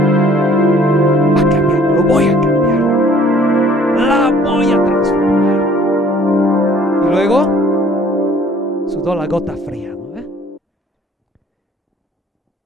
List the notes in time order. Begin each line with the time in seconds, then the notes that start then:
Already playing: D3 G3 E4 F4 C5
2.42 A#3 D4 E4
4.24 G3 F4 A#4
6.06 G3 D4 E4 F4 C5